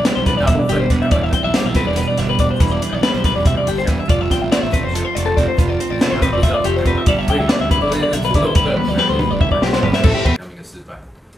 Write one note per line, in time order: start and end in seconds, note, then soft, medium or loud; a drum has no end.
0.00 1.11 E3 medium
0.00 0.27 D4 soft
0.05 0.68 G3 medium
0.05 0.15 B4 medium
0.05 snare medium
0.05 closed hi-hat medium
0.15 0.33 B1 medium
0.15 0.26 C5 medium
0.26 0.91 D4 soft
0.26 0.37 B4 medium
0.26 kick medium
0.26 closed hi-hat medium
0.37 0.55 E1 medium
0.37 0.47 D5 medium
0.47 1.09 B2 medium
0.47 0.59 E5 medium
0.47 kick medium
0.47 closed hi-hat medium
0.59 0.69 D5 medium
0.69 0.86 G1 medium
0.69 1.54 G3 medium
0.69 0.80 G4 medium
0.69 closed hi-hat medium
0.80 0.91 C5 medium
0.90 0.99 E1 medium
0.90 1.14 D4 medium
0.90 1.02 B4 medium
0.90 kick medium
0.90 closed hi-hat medium
1.02 1.11 E5 medium
1.11 1.29 E1 medium
1.11 2.60 E3 medium
1.11 1.23 D5 medium
1.11 kick medium
1.11 closed hi-hat medium
1.23 1.33 E5 medium
1.32 1.43 C4 medium
1.32 1.44 G5 medium
1.32 kick medium
1.32 closed hi-hat medium
1.43 1.52 B1 medium
1.43 1.75 D4 soft
1.43 1.56 E5 medium
1.54 2.18 G3 medium
1.54 1.66 D5 medium
1.54 snare medium
1.54 closed hi-hat medium
1.65 1.82 B1 medium
1.65 1.76 E5 medium
1.75 1.85 C4 soft
1.75 1.87 B4 medium
1.75 kick medium
1.75 snare soft
1.75 closed hi-hat medium
1.85 2.03 E1 medium
1.85 2.39 D4 soft
1.85 1.97 D5 medium
1.96 2.58 B2 medium
1.96 2.08 B4 medium
1.96 closed hi-hat medium
2.08 2.18 D5 medium
2.17 2.35 G1 medium
2.17 3.04 G3 medium
2.17 2.29 E5 medium
2.17 snare soft
2.17 closed hi-hat medium
2.29 2.40 B4 medium
2.39 2.48 E1 medium
2.39 2.63 D4 medium
2.39 2.50 D5 medium
2.39 kick medium
2.39 closed hi-hat soft
2.51 2.61 C5 medium
2.60 2.77 E1 medium
2.60 3.65 E3 medium
2.60 2.72 B4 medium
2.60 kick medium
2.60 closed hi-hat medium
2.72 2.83 D5 medium
2.82 3.25 D4 medium
2.82 2.93 B4 medium
2.82 closed hi-hat medium
2.93 3.01 B1 medium
2.93 3.03 D5 medium
3.03 4.51 G3 medium
3.03 3.14 B4 medium
3.03 snare loud
3.03 closed hi-hat medium
3.14 3.31 B1 medium
3.14 3.25 C5 medium
3.24 4.30 D4 medium
3.24 3.35 B4 medium
3.24 kick medium
3.24 snare soft
3.24 closed hi-hat medium
3.36 3.52 E1 medium
3.36 3.46 D5 medium
3.45 3.67 C3 medium
3.45 3.57 E5 medium
3.45 kick medium
3.45 closed hi-hat medium
3.57 3.67 D5 medium
3.65 3.84 G1 medium
3.65 3.87 D3 soft
3.65 3.78 G4 medium
3.65 closed hi-hat medium
3.78 3.88 C5 medium
3.87 3.97 E1 medium
3.87 4.08 E3 medium
3.87 3.99 B4 medium
3.87 kick medium
3.87 snare soft
3.87 closed hi-hat medium
3.99 4.10 E5 medium
4.08 4.27 F1 medium
4.08 4.95 F3 medium
4.08 4.21 D5 medium
4.08 kick loud
4.08 closed hi-hat medium
4.21 4.31 E5 medium
4.30 4.74 C4 medium
4.30 4.42 G5 medium
4.30 kick medium
4.30 snare soft
4.30 closed hi-hat medium
4.42 4.51 A1 medium
4.42 4.51 E5 medium
4.52 5.16 A3 medium
4.52 4.62 D5 medium
4.52 snare medium
4.52 closed hi-hat medium
4.63 4.80 A1 medium
4.63 4.73 E5 medium
4.73 5.37 C4 soft
4.73 4.84 B4 medium
4.73 kick medium
4.73 closed hi-hat medium
4.84 5.01 F1 medium
4.84 4.94 C5 medium
4.94 5.58 F3 medium
4.94 5.05 A4 medium
4.94 closed hi-hat medium
5.05 5.15 C5 medium
5.15 5.33 F1 medium
5.15 6.02 A3 medium
5.15 5.26 D5 medium
5.15 closed hi-hat medium
5.26 5.37 A4 medium
5.37 5.46 F1 medium
5.37 5.79 C4 medium
5.37 5.48 D5 medium
5.37 kick medium
5.37 closed hi-hat medium
5.48 5.58 C5 medium
5.58 5.76 F1 medium
5.58 6.43 F3 medium
5.58 5.69 B4 medium
5.58 kick loud
5.58 closed hi-hat medium
5.69 5.80 D5 medium
5.80 6.22 C4 medium
5.80 5.90 C5 medium
5.80 closed hi-hat medium
5.90 5.99 A1 medium
5.90 6.01 D5 medium
6.01 6.64 A3 medium
6.01 6.11 B4 medium
6.01 snare medium
6.01 closed hi-hat medium
6.11 6.29 A1 medium
6.11 6.22 C5 medium
6.22 6.85 C4 medium
6.22 6.33 B4 medium
6.22 kick medium
6.22 closed hi-hat medium
6.33 6.50 F1 medium
6.33 6.43 D5 medium
6.43 7.10 F3 medium
6.43 6.54 E5 medium
6.43 kick loud
6.43 closed hi-hat medium
6.54 6.65 D5 medium
6.64 6.82 F1 medium
6.64 7.07 A3 medium
6.64 6.76 G4 medium
6.64 closed hi-hat medium
6.76 6.87 C5 medium
6.86 6.94 F1 medium
6.86 7.07 C4 medium
6.86 6.97 B4 medium
6.86 kick medium
6.86 closed hi-hat medium
6.98 7.08 E5 medium
7.06 7.24 G1 medium
7.06 8.55 G3 medium
7.06 7.48 D4 medium
7.06 7.28 E4 medium
7.06 10.03 A4 medium
7.06 7.19 D5 medium
7.06 kick loud
7.06 closed hi-hat medium
7.19 7.29 E5 medium
7.28 7.70 E4 medium
7.28 7.39 G5 medium
7.28 kick medium
7.28 closed hi-hat medium
7.40 7.48 D2 medium
7.40 7.50 E5 medium
7.48 8.10 D4 medium
7.48 7.61 D5 medium
7.48 snare medium
7.48 closed hi-hat medium
7.60 7.77 D2 medium
7.60 7.71 E5 medium
7.70 8.34 E4 medium
7.70 7.82 B4 medium
7.70 kick medium
7.70 closed hi-hat medium
7.82 7.98 G1 medium
7.82 7.93 D5 medium
7.91 8.56 D3 medium
7.91 8.02 B4 medium
7.91 closed hi-hat medium
8.03 8.13 D5 medium
8.11 8.30 B1 medium
8.11 8.52 D4 medium
8.11 8.24 E5 medium
8.11 closed hi-hat medium
8.25 8.35 B4 medium
8.34 8.43 G1 loud
8.34 8.76 E4 medium
8.34 8.46 D5 medium
8.34 kick medium
8.34 closed hi-hat medium
8.46 8.56 C5 medium
8.55 8.73 G1 medium
8.55 9.81 G3 medium
8.55 8.66 B4 medium
8.55 kick loud
8.55 closed hi-hat medium
8.67 8.78 D5 medium
8.77 9.18 B4 medium
8.77 8.88 B4 medium
8.77 high tom medium
8.88 8.97 D2 medium
8.88 8.98 D5 medium
8.98 10.02 G4 medium
8.98 9.09 B4 medium
8.98 snare medium
9.09 9.26 D2 medium
9.09 9.20 C5 medium
9.19 10.02 B4 medium
9.19 9.31 B4 medium
9.19 mid tom medium
9.31 9.47 G1 medium
9.31 9.41 D5 medium
9.40 9.61 E3 medium
9.40 9.51 E5 medium
9.40 kick loud
9.51 9.62 D5 medium
9.51 kick medium
9.61 9.79 B1 medium
9.61 9.83 F3 medium
9.61 9.73 G4 medium
9.61 snare medium
9.73 9.84 C5 medium
9.73 snare medium
9.83 9.92 G1 medium
9.83 10.04 G3 medium
9.83 9.94 B4 medium
9.83 floor tom medium
9.93 10.05 E5 medium
9.93 snare medium
10.03 10.13 A1 loud
10.03 10.36 A2 medium
10.03 10.14 A4 medium
10.03 10.36 E5 medium
10.03 kick loud
10.03 crash loud
10.15 10.25 G4 medium
10.25 10.34 E2 medium
10.25 10.36 G4 medium
10.25 10.36 B4 medium
10.25 kick medium
10.25 ride medium